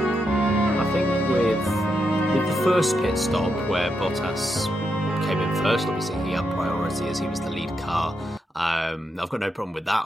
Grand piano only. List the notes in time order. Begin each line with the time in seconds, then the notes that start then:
Already playing: D#2 D#3 G#3 F#4
0.03 F#4
0.27 C#2
0.49 G#2
0.74 G#3
0.97 F4
1.20 G#3
1.44 F4
1.66 G#2
1.88 D#3
2.11 C4
2.33 F#4
2.57 C4
2.80 F#4
3.04 C#2
3.30 G#2
3.54 G#3
3.78 F4
4.05 G#3
4.30 F4
4.56 G#2
4.82 D#3
5.07 G#3
5.33 F#4
5.60 G#3
5.86 F#4
6.13 C#2
6.39 G#2
6.66 G#3
6.91 F4
7.19 G#3
7.43 F4
7.68 C#2
7.94 G#2
8.20 G#3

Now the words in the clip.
I think with with the first pit stop where Bottas came in first, obviously he had priority as he was the lead car. Um, I've got no problem with that.